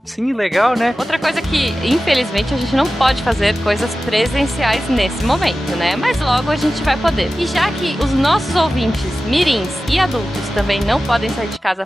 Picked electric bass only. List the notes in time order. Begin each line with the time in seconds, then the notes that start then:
1.44 E2
2.38 B1
3.32 E2
4.26 B1
5.20 D2
6.14 A1
7.08 D2
8.01 A1
8.48 E2
8.72 D2
8.95 C#2
9.88 G#1
10.82 C#2